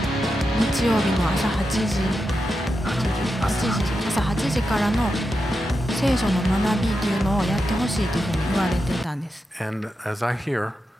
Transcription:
<<
  \new Staff \with { instrumentName = "Lead electric guitar" } { \time 4/4 \key cis \minor \tempo 4 = 159 <cis' cis''>2. r4 | r1 | r1 | r1 |
r1 | r1 | }
  \new Staff \with { instrumentName = "Distorted electric guitar" } { \clef bass \time 4/4 \key cis \minor <cis, gis, cis>8 <cis, gis, cis>8 <cis, gis, cis>8 <cis, gis, cis>8 <cis, gis, cis>8 <cis, gis, cis>8 <cis, gis, cis>8 <cis, gis, cis>8 | <cis, gis, cis>8 <cis, gis,>8 <cis, gis, cis>8 <cis, gis,>8 <e, b, e>8 <e, b, e>8 <e, b,>8 <e, b,>8 | <b, fis b>8 <b, fis>8 <b, fis b>8 <b, fis>8 <gis, dis gis>8 <gis, dis gis>8 <gis, dis>8 <gis, dis>8 | <cis, gis, cis>8 <cis, gis,>8 <cis, gis, cis>8 <cis, gis,>8 <e, b, e>8 <e, b, e>8 <e, b,>8 <e, b,>8 |
<b, fis b>8 <b, fis>8 <b, fis b>8 <b, fis>8 <gis, dis gis>8 <gis, dis gis>8 <gis, dis>8 <gis, dis>8 | <cis, gis, cis>8 <cis, gis,>8 <cis, gis, cis>8 <cis, gis,>8 <e, b, e>8 <e, b, e>8 <e, b,>8 <e, b,>8 | }
  \new Staff \with { instrumentName = "Distorted electric guitar" } { \clef bass \time 4/4 \key cis \minor <cis, gis, cis>8 <cis, gis, cis>8 <cis, gis, cis>8 <cis, gis, cis>8 <cis, gis, cis>8 <cis, gis, cis>8 <cis, gis, cis>8 <cis, gis, cis>8 | <cis, gis, cis>8 <cis, gis,>8 <cis, gis, cis>8 <cis, gis,>8 <e, b, e>8 <e, b, e>8 <e, b,>8 <e, b,>8 | <b, fis b>8 <b, fis>8 <b, fis b>8 <b, fis>8 <gis, dis gis>8 <gis, dis gis>8 <gis, dis>8 <gis, dis>8 | <cis, gis, cis>8 <cis, gis,>8 <cis, gis, cis>8 <cis, gis,>8 <e, b, e>8 <e, b, e>8 <e, b,>8 <e, b,>8 |
<b, fis b>8 <b, fis>8 <b, fis b>8 <b, fis>8 <gis, dis gis>8 <gis, dis gis>8 <gis, dis>8 <gis, dis>8 | <cis, gis, cis>8 <cis, gis,>8 <cis, gis, cis>8 <cis, gis,>8 <e, b, e>8 <e, b, e>8 <e, b,>8 <e, b,>8 | }
  \new Staff \with { instrumentName = "Overdriven electric guitar" } { \clef bass \time 4/4 \key cis \minor <cis, gis, cis>8 <cis, gis, cis>8 <cis, gis, cis>8 <cis, gis, cis>8 <cis, gis, cis>8 <cis, gis, cis>8 <cis, gis, cis>8 <cis, gis, cis>8 | r1 | r1 | r1 |
r1 | r1 | }
  \new Staff \with { instrumentName = "Picked electric bass" } { \clef bass \time 4/4 \key cis \minor cis,,8 cis,,8 cis,,4 cis,,8 cis,,8 cis,,8 cis,8 | cis,,8 gis,,8 cis,,8 dis,,8 e,,8 e,8 e,,8 b,,8 | b,,8 b,,8 b,,8 b,,8 bis,,8 a,,8 bis,,8 bis,,8 | cis,,8 gis,,8 cis,,8 cis,,8 e,,8 e,8 e,,8 b,,8 |
b,,8 b,,8 b,,8 b,,8 bis,,8 a,,8 bis,,8 bis,,8 | cis,,8 gis,,8 cis,,8 cis,,8 e,,8 e,8 e,,8 b,,8 | }
  \new DrumStaff \with { instrumentName = "Drums" } \drummode { \time 4/4 <bd cymr>8 sn8 <bd cymr>8 sn16 bd16 <bd cymr>8 sn8 <bd sn>8 sn8 | <hho bd>8 sn8 <hho bd>8 sn8 <hho bd>8 sn8 <hho bd>8 sn8 | <hho bd>8 sn8 <hho bd>8 sn8 <hho bd>8 sn8 <hho bd>8 sn8 | <hho bd>8 sn8 <hho bd>8 sn8 <hho bd>8 sn8 <hho bd>8 sn8 |
<hho bd>8 sn8 <hho bd>8 sn8 <hho bd>8 sn8 <hho bd>8 sn8 | <hho bd>8 sn8 <hho bd>8 sn8 <hho bd>8 sn8 <hho bd>8 sn8 | }
>>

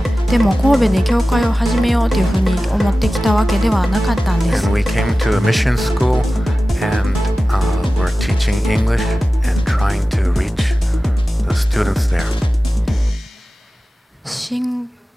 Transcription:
<<
  \new Staff \with { instrumentName = "Synth arpeggio sound" } { \time 4/4 \key a \minor \tempo 4 = 131 a16 f'16 r16 e'16 c'16 a16 r16 a16 f'16 r16 e'16 c'16 a16 r16 a16 f'16 | r16 e'16 c'16 a16 r16 a16 f'16 r16 e'16 c'16 a16 r16 a16 f'16 r16 e'16 | c'16 a16 r16 a16 f'16 r16 e'16 c'16 a16 r16 a16 f'16 r16 e'16 c'16 a16 | a16 r16 a16 f'16 r16 e'16 c'16 a16 r16 a16 f'16 r16 e'16 c'16 a16 r16 |
a16 f'16 r16 e'16 c'16 a16 r16 a16 f'16 r16 e'16 c'16 a16 r16 a16 f'16 | r16 e'16 c'16 a16 r16 a16 f'16 r16 e'16 c'16 a16 r16 a16 f'16 r16 e'16 | c'16 a16 r16 a16 f'16 r16 e'16 c'16 a16 r16 a16 f'16 r16 e'16 c'16 a16 | a8 r2. r8 | }
  \new Staff \with { instrumentName = "Synth stab" } { \time 4/4 \key a \minor r8 <e a a'>16 r8 <e a a'>16 r8 <e a a'>16 r8 <e a a'>16 r8 <e a a'>16 r16 | r8 <e a a'>16 r8 <e a a'>16 r8 <e a a'>16 r8 <e a a'>16 r8 <e a a'>16 r16 | r8 <e a a'>16 r8 <e a a'>16 r8 <e a a'>16 r8 <e a a'>16 r16 <e a a'>16 r16 <e a a'>16 | r8 <e a a'>16 r8 <e a a'>16 r8 <e a a'>16 r8 <e a a'>16 r8 <e a a'>16 r16 |
r8 <e a a'>16 r8 <e a a'>16 r8 <e a a'>16 r8 <e a a'>16 r8 <e a a'>16 r16 | r1 | r1 | r1 | }
  \new Staff \with { instrumentName = "Analog synth bass" } { \clef bass \time 4/4 \key a \minor r8 a,,8 r8 a,,8 r8 a,,8 r8 a,,8 | r8 a,,8 r8 a,,8 r8 a,,8 r8 a,,8 | r8 a,,8 r8 a,,8 r8 a,,8 r8 a,8 | r8 a,,8 r8 a,,8 r8 a,,8 r8 a,,8 |
r8 a,,8 r8 a,,8 r8 a,,8 r8 a,,8 | r8 a,,8 r8 a,,8 r8 a,,8 r8 a,,8 | r8 a,,8 r8 a,,8 r8 a,,8 r8 a,,8 | a,,8 r2. r8 | }
  \new DrumStaff \with { instrumentName = "Drums" } \drummode { \time 4/4 <hh bd cymr ss>16 <hh sn>16 <hh hho cymr>16 <hh ss>16 <hh hho bd cymr sn>16 <hh sn>16 <hh hho cymr ss sn>16 hho16 <hh bd cymr>16 <hh ss sn>16 <hh hho cymr>16 hh16 <hh bd cymr ss sn>16 hh16 <hh hho cymr sn>16 <hh ss>16 | <hh bd cymr>16 hh16 <hh hho cymr ss>16 <hh sn>16 <hh bd cymr sn>16 <hh ss sn>16 <hh hho cymr sn>16 hh16 <hh bd cymr ss>16 hh16 <hh hho bd cymr>16 <hh ss>16 <hh bd cymr sn>16 <hh sn>16 <hh hho cymr ss>16 hh16 | <hh bd cymr>16 <hh ss sn>16 <hh hho cymr>16 hh16 <hh hho bd cymr ss sn>16 <hh sn>16 <hh hho cymr sn>16 <hho ss>16 <hh bd cymr>16 hh16 <hh hho cymr ss sn>16 hh16 <hh bd cymr sn>16 <hh ss sn>16 <hho cymr>16 <hh sn>16 | <hh bd>16 hh16 <hh hho>16 <hh sn>16 <hh bd sn>16 <hh sn>16 <hh hho>16 hh16 <hh bd>16 hh16 <hh hho bd>16 hh16 <hh bd sn>16 <hh sn>16 <hh hho>16 hh16 |
<hh bd>16 <hh sn>16 <hh hho>16 hh16 <hh hho bd sn>16 <hh sn>16 <hh hho sn>16 hho16 <hh bd sn>32 <hh sn>32 <hh sn>32 <hh sn>32 <hh hho>16 hh16 <hh bd sn>16 hh16 <hh hho sn>16 hh16 | <hh bd>16 hh16 <hh hho>16 <hh sn>16 <hh bd sn>16 <hh sn>16 <hh hho sn>16 hh16 <hh bd>16 hh16 <hh hho bd>16 hh16 <hh bd sn>16 <hh sn>16 <hh hho>16 hh16 | <hh bd>16 <hh sn>16 <hh hho>16 hh16 <hh hho bd sn>16 <hh sn>16 <hh hho>16 hho16 <hh bd>16 <hh sn>16 <hh hho sn>32 <hh sn>32 <hh sn>32 <hh sn>32 <hh bd sn>16 hh16 <hh hho sn>16 hh16 | <cymc bd>4 r4 r4 r4 | }
>>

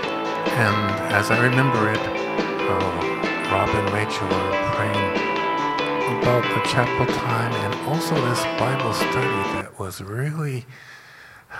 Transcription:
<<
  \new Staff \with { instrumentName = "Clean electric guitar" } { \time 9/8 \key d \mixolydian \tempo 4. = 94 a'4 c''8 e''4 c''8 a'8 b'4 | c''8 g'4 b'8 a'8 g'4 a'8 b'8 | a'4 b'8 d''4 b'8 g'8 a'4 | b'8 g'4 b'8 a'8 g'4 a'8 b'8 |
a'4 c''8 e''4 c''8 g'8 a'4 | }
  \new Staff \with { instrumentName = "Clean electric guitar" } { \clef bass \time 9/8 \key d \mixolydian << { r4 g8 c'4 c'8 a'8 c'4 | r4 g8 c'4 c'8 a'8 c'4 | r4 c'8 e'4 e'8 e'8 e'4~ | e'4 c'8 e'4 e'2~ |
e'4 a8 b16 d'8. d'8 e'8 d'4 | } \\ { a,8 e4. e,2 a,8 | a,8 e4. e,2 a,8 | d8 g4. a,2 d8 | d8 g4. a,4 b,8 c8 d8 |
e,8 e4. e,2 e,8 | } >> }
  \new Staff \with { instrumentName = "Picked electric bass" } { \clef bass \time 9/8 \key d \mixolydian a,,8 r16 a,,8 r16 c,16 r16 e,8 r16 a,,8 e,8. a,16 r16 | a,,8 r16 a,,8 r16 c,16 r16 e,8 r16 a,,8 e,8. a,16 r16 | d,8 r16 d,8 r16 g,16 r16 a,,8 r16 d,8 a,,8. d16 r16 | d,8 r16 d,8 r16 g,16 r16 a,,8 r16 d,8 a,,8. ees,16 r16 |
e,8 r16 e,8 r16 e,16 r16 g,8 r16 e,8 g,8. d,16 r16 | }
  \new DrumStaff \with { instrumentName = "Drums" } \drummode { \time 9/8 <hh bd>8 <hh sn>8 <hh sn>8 hh8 <hh bd>8 <hh bd sn>8 <hh sn>8 <hh bd>8 hh8 | <hh bd>8 hh8 <hh sn>8 <hh bd>8 <hh bd sn>8 <hh bd sn>8 <hh sn>8 <hh bd>8 hh8 | <hh bd>8 hh8 <hh sn>8 hh8 <hh bd>8 <hh bd>8 <hh sn>8 <hh bd>8 hh8 | <hh bd>8 hh8 <hh sn>8 <hh bd sn>8 <hh bd>8 <hh bd>8 <hh sn>8 <hh bd>8 hh8 |
<hh bd>8 hh8 <hh sn>8 hh8 <hh bd>8 <hh bd>8 <hh sn>8 <hh bd>8 hh8 | }
>>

